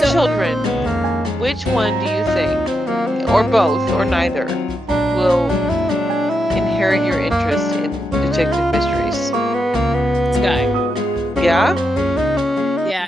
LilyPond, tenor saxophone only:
\new Staff \with { instrumentName = "Tenor saxophone" } { \time 4/4 \key aes \mixolydian \tempo 4 = 148 des'8 ees'8 c'8 ces'8 bes4 r4 | c'4 ees'8 ees'4 c'8 bes8 c'8 | bes8 c'2. r8 | d'4 des'8 d'8 e'8 d'4 e'8~ |
e'4 d'8 des'8 bes8 d'4 r8 | des'8 ees'8 f'8 f'4 des'8 bes8 ces'8 | bes8 ces'2. r8 | des'4 c'8 des'8 ees'8 des'4 ees'8 | }